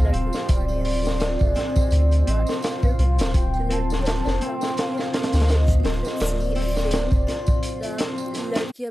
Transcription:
0.00 0.10 D2 medium
0.00 0.12 C4 loud
0.00 8.72 C4 medium
0.00 0.84 F4 medium
0.00 8.72 F4 medium
0.00 8.72 C5 medium
0.00 0.51 F5 loud
0.13 0.31 D1 loud
0.13 1.55 C4 loud
0.13 closed hi-hat medium
0.33 snare soft
0.33 tambourine medium
0.48 1.37 D1 loud
0.48 2.29 D5 loud
0.48 kick loud
0.48 closed hi-hat medium
0.48 tambourine medium
0.69 tambourine soft
0.69 triangle medium
0.84 2.98 F4 medium
0.84 open hi-hat medium
1.05 snare medium
1.05 tambourine medium
1.20 snare loud
1.20 closed hi-hat medium
1.20 tambourine medium
1.39 1.54 F1 medium
1.39 kick loud
1.39 tambourine soft
1.55 2.26 C4 loud
1.55 snare soft
1.55 closed hi-hat medium
1.55 triangle medium
1.76 kick medium
1.76 tambourine medium
1.91 2.24 D2 loud
1.91 closed hi-hat medium
1.91 tambourine medium
2.11 closed hi-hat soft
2.11 tambourine soft
2.27 2.45 A1 medium
2.27 3.70 C4 loud
2.27 2.63 D#5 medium
2.27 closed hi-hat medium
2.47 snare soft
2.47 tambourine medium
2.62 3.31 F5 loud
2.62 snare medium
2.62 closed hi-hat medium
2.62 tambourine medium
2.83 kick loud
2.83 tambourine soft
2.99 3.20 C2 medium
2.99 5.12 F4 medium
2.99 closed hi-hat medium
3.18 3.33 D1 loud
3.18 snare loud
3.18 closed hi-hat medium
3.18 tambourine medium
3.34 4.22 D1 loud
3.34 3.73 G5 loud
3.34 kick loud
3.34 closed hi-hat medium
3.34 tambourine medium
3.54 tambourine soft
3.70 4.41 C4 loud
3.70 4.44 A5 loud
3.70 closed hi-hat medium
3.90 snare soft
3.90 tambourine medium
4.05 snare loud
4.05 closed hi-hat medium
4.05 tambourine medium
4.26 4.40 F1 medium
4.26 snare medium
4.26 tambourine soft
4.41 5.84 C4 loud
4.41 4.80 G5 loud
4.41 closed hi-hat medium
4.61 snare soft
4.61 tambourine medium
4.77 5.51 F5 loud
4.77 snare loud
4.77 closed hi-hat medium
4.77 tambourine medium
4.97 snare medium
4.97 tambourine soft
5.13 7.27 F4 medium
5.13 snare medium
5.13 closed hi-hat medium
5.23 snare medium
5.23 closed hi-hat medium
5.32 5.82 D2 medium
5.32 snare medium
5.32 closed hi-hat medium
5.32 tambourine medium
5.40 snare medium
5.40 closed hi-hat medium
5.48 6.21 D#5 loud
5.48 snare loud
5.48 closed hi-hat medium
5.48 tambourine medium
5.68 kick loud
5.68 tambourine soft
5.84 6.02 D1 loud
5.84 6.55 C4 loud
5.84 snare loud
5.84 closed hi-hat medium
6.05 snare soft
6.05 tambourine medium
6.20 7.08 D1 loud
6.20 8.31 D5 loud
6.20 snare loud
6.20 closed hi-hat medium
6.20 tambourine medium
6.40 tambourine soft
6.40 triangle medium
6.55 7.98 C4 loud
6.55 open hi-hat medium
6.77 snare medium
6.77 tambourine medium
6.91 snare loud
6.91 closed hi-hat medium
6.91 tambourine medium
7.11 7.26 F1 medium
7.11 kick loud
7.11 tambourine soft
7.27 8.72 F4 medium
7.27 snare soft
7.27 closed hi-hat medium
7.27 triangle medium
7.46 kick loud
7.46 tambourine medium
7.63 closed hi-hat medium
7.63 tambourine medium
7.82 closed hi-hat soft
7.82 tambourine soft
7.98 8.70 C4 loud
7.98 snare loud
7.98 closed hi-hat medium
8.18 tambourine medium
8.34 snare soft
8.34 closed hi-hat medium
8.34 tambourine medium
8.53 snare loud
8.53 closed hi-hat medium
8.53 tambourine soft

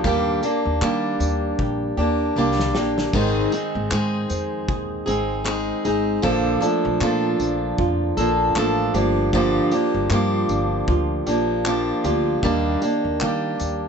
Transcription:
0.00 0.36 D#2 loud
0.00 0.14 F3 medium
0.00 1.20 D4 medium
0.04 0.43 D#3 medium
0.04 0.43 G3 medium
0.04 0.44 A#3 medium
0.04 0.43 D4 medium
0.04 0.41 G4 medium
0.04 kick loud
0.43 0.81 A#3 medium
0.43 0.82 D4 medium
0.43 0.82 G4 medium
0.43 tambourine medium
0.65 0.78 D#2 medium
0.81 1.13 D#3 loud
0.81 1.98 G3 medium
0.81 1.98 A#3 medium
0.81 1.98 D4 medium
0.81 1.96 G4 medium
0.81 clap loud
1.20 1.52 D#2 loud
1.20 1.97 D4 medium
1.20 tambourine medium
1.59 1.91 A#1 medium
1.59 2.74 G4 medium
1.59 kick loud
1.97 2.29 D#2 medium
1.97 2.36 A#3 soft
1.97 2.37 D4 medium
1.97 2.36 G4 medium
2.36 2.75 C2 medium
2.36 2.75 G3 medium
2.36 2.76 A#3 medium
2.36 2.75 D4 medium
2.36 2.74 G4 medium
2.59 snare medium
2.75 3.07 A#1 medium
2.75 3.14 A#3 soft
2.75 3.14 D4 medium
2.75 3.14 G4 medium
2.75 snare loud
2.98 snare medium
3.13 3.45 G#1 loud
3.13 3.52 G#2 medium
3.13 3.53 D#3 medium
3.13 3.53 G#3 medium
3.13 3.53 C4 medium
3.13 3.52 D#4 medium
3.13 3.51 G#4 medium
3.13 kick loud
3.13 crash medium
3.52 3.89 G#3 soft
3.52 3.90 C4 soft
3.52 3.91 D#4 medium
3.52 3.91 G#4 medium
3.52 tambourine medium
3.75 3.88 G#1 loud
3.90 4.23 G#2 loud
3.90 5.07 G#3 medium
3.90 5.07 C4 medium
3.90 5.06 D#4 medium
3.90 5.05 G#4 medium
3.90 clap loud
4.30 4.68 F2 medium
4.30 5.06 C4 medium
4.30 tambourine medium
4.68 5.00 D#2 medium
4.68 5.84 G#4 medium
4.68 kick loud
5.06 5.71 G#1 medium
5.06 5.43 G#3 soft
5.06 5.45 C4 medium
5.06 5.45 D#4 medium
5.06 5.45 G#4 medium
5.06 tambourine medium
5.44 5.84 G#3 medium
5.44 5.85 C4 medium
5.44 5.84 D#4 medium
5.44 5.83 G#4 medium
5.44 clap loud
5.85 6.17 G#1 medium
5.85 6.23 G#3 soft
5.85 6.23 C4 medium
5.85 6.23 D#4 medium
5.85 6.23 G#4 medium
5.85 tambourine medium
6.22 6.55 A#1 loud
6.22 6.62 A#2 medium
6.22 6.62 D3 medium
6.22 6.62 F3 medium
6.22 6.62 A#3 medium
6.22 6.61 D4 medium
6.22 6.59 A4 loud
6.22 kick loud
6.60 6.99 F3 soft
6.60 8.55 A3 medium
6.60 7.00 A#3 medium
6.60 7.01 D4 medium
6.60 7.00 A4 medium
6.60 tambourine medium
6.85 6.98 A#1 loud
7.00 7.33 A#2 medium
7.00 8.19 F3 medium
7.00 8.18 A#3 medium
7.00 8.17 D4 medium
7.00 7.78 F4 medium
7.00 8.16 A4 medium
7.00 clap loud
7.40 7.71 A#1 medium
7.40 8.17 D4 medium
7.40 tambourine medium
7.78 8.10 F2 medium
7.78 10.11 F4 medium
7.78 kick loud
8.17 8.49 A#1 loud
8.17 8.54 F3 medium
8.17 8.55 A#3 medium
8.17 8.56 D4 medium
8.17 8.56 A4 medium
8.17 tambourine medium
8.55 8.87 A1 loud
8.55 8.94 F3 medium
8.55 9.04 A3 medium
8.55 8.95 A#3 medium
8.55 8.94 D4 medium
8.55 8.94 A4 medium
8.55 clap loud
8.94 9.58 G1 loud
8.94 9.33 F3 soft
8.94 9.34 A#3 medium
8.94 9.33 D4 medium
8.94 9.33 G4 medium
8.94 tambourine medium
9.33 9.72 G2 medium
9.33 9.72 D3 medium
9.33 9.73 F3 medium
9.33 9.72 A#3 medium
9.33 9.72 D4 medium
9.33 9.71 G4 loud
9.33 kick loud
9.71 10.09 F3 soft
9.71 10.10 A#3 medium
9.71 10.11 D4 medium
9.71 10.11 G4 medium
9.71 tambourine medium
9.94 10.12 G1 loud
10.10 10.42 G2 loud
10.10 11.27 F3 medium
10.10 11.28 A#3 medium
10.10 11.27 D4 medium
10.10 10.87 F4 medium
10.10 11.26 G4 medium
10.10 clap loud
10.49 10.81 G1 medium
10.49 11.27 D4 medium
10.49 tambourine medium
10.88 11.20 D2 medium
10.88 12.04 F4 medium
10.88 kick loud
11.26 11.90 A#1 loud
11.26 11.65 F3 medium
11.26 11.65 A#3 medium
11.26 11.66 D4 medium
11.26 11.65 G4 medium
11.26 tambourine medium
11.65 12.04 F3 medium
11.65 12.05 A#3 medium
11.65 12.04 D4 medium
11.65 12.03 G4 medium
11.65 clap loud
12.04 12.36 D2 loud
12.04 12.43 F3 soft
12.04 12.43 A#3 medium
12.04 12.43 D4 medium
12.04 12.53 F4 medium
12.04 12.43 G4 medium
12.04 tambourine medium
12.43 12.75 D#2 loud
12.43 12.82 D#3 medium
12.43 12.82 G3 medium
12.43 12.83 A#3 medium
12.43 12.82 D4 medium
12.43 12.80 G4 medium
12.43 kick loud
12.82 13.20 A#3 soft
12.82 13.21 D4 medium
12.82 13.21 G4 medium
12.82 tambourine medium
13.05 13.18 D#2 medium
13.21 13.53 D#3 loud
13.21 13.88 G3 medium
13.21 13.88 A#3 medium
13.21 13.88 D4 medium
13.21 13.88 G4 medium
13.21 clap loud
13.60 13.88 D#2 medium
13.60 13.88 D4 medium
13.60 tambourine medium

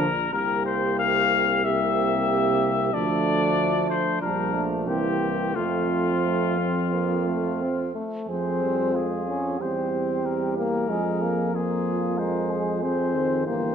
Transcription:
0.00 0.32 A#1 medium
0.00 0.32 A#4 medium
0.32 2.90 C2 medium
0.32 1.61 C3 medium
0.32 1.61 A#3 medium
0.32 1.61 G4 medium
0.32 0.65 A#4 medium
0.66 0.99 C5 medium
0.99 1.66 F5 medium
1.64 2.91 C3 medium
1.64 2.91 A#3 medium
1.64 2.91 G4 medium
1.64 2.95 E5 medium
2.93 4.05 D2 medium
2.93 4.19 F3 medium
2.93 4.19 A3 medium
2.93 4.18 D4 medium
2.93 3.89 D5 medium
3.90 4.21 C5 medium
4.21 4.89 A#1 medium
4.21 4.90 F3 soft
4.21 4.57 G3 soft
4.21 4.89 D4 medium
4.21 4.64 A#4 medium
4.56 4.90 A3 soft
4.87 5.56 C2 medium
4.87 5.56 E3 medium
4.87 5.58 A#3 soft
4.87 5.54 C4 soft
4.87 5.56 G4 medium
5.54 7.95 F2 medium
5.54 7.92 F3 medium
5.54 6.17 A3 soft
5.54 7.91 C4 medium
5.54 7.95 F4 medium
6.24 6.60 A3 medium
6.59 6.94 C4 soft
6.93 7.28 A#3 soft
7.27 7.63 A3 medium
7.62 7.95 C4 medium
7.95 8.28 A3 soft
8.28 9.56 F2 soft
8.28 8.63 F3 soft
8.28 9.11 C4 medium
8.28 8.90 G#4 soft
8.28 8.96 C5 soft
8.62 8.95 G3 soft
8.93 9.28 G#3 soft
8.93 9.60 F4 soft
8.93 9.63 G#4 soft
9.27 9.60 F3 soft
9.27 9.59 C#4 soft
9.59 10.87 E2 soft
9.59 10.24 G3 soft
9.59 10.55 C4 medium
9.59 9.91 G4 soft
9.59 10.27 C5 soft
9.91 10.90 G4 soft
10.24 10.91 G3 soft
10.24 10.56 A#4 soft
10.57 10.90 A#3 medium
10.57 11.57 A#4 soft
10.89 13.49 F2 soft
10.89 12.82 F3 soft
10.89 11.23 G#3 medium
10.89 11.53 G#4 soft
11.22 11.54 A#3 medium
11.54 12.20 A#3 medium
11.54 12.20 F4 soft
11.54 12.19 G#4 soft
12.18 12.84 G#3 soft
12.18 12.52 A#4 soft
12.18 12.82 C5 soft
12.50 13.46 G#4 soft
12.83 13.17 F3 soft
12.83 13.46 C4 medium
12.83 13.45 C5 soft
13.16 13.50 D#3 soft
13.46 13.75 G1 soft
13.46 13.75 E3 soft
13.46 13.75 A#3 medium
13.46 13.75 G4 soft
13.46 13.75 C5 soft

